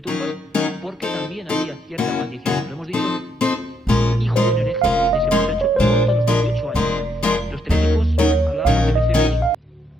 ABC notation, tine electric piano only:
X:1
M:4/4
L:1/8
Q:"Swing" 1/4=126
K:Bbm
V:1 name="Tine electric piano"
z8 | z8 | z2 c2 f e2 d | c =d6 z |
z2 d2 f e2 f |]